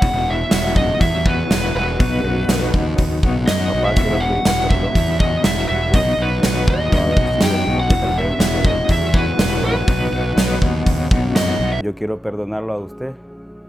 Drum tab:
HH |o-o-o-o-|o-o-o-o-|o-o-o-o-|o-o-o-o-|
SD |--o---o-|--o---o-|--o---o-|--o---o-|
BD |o--ooo--|o--ooo--|o--ooo--|o--ooo--|

HH |o-o-o-o-|o-o-o-o-|
SD |--o---o-|--o---o-|
BD |o--ooo--|o--ooo--|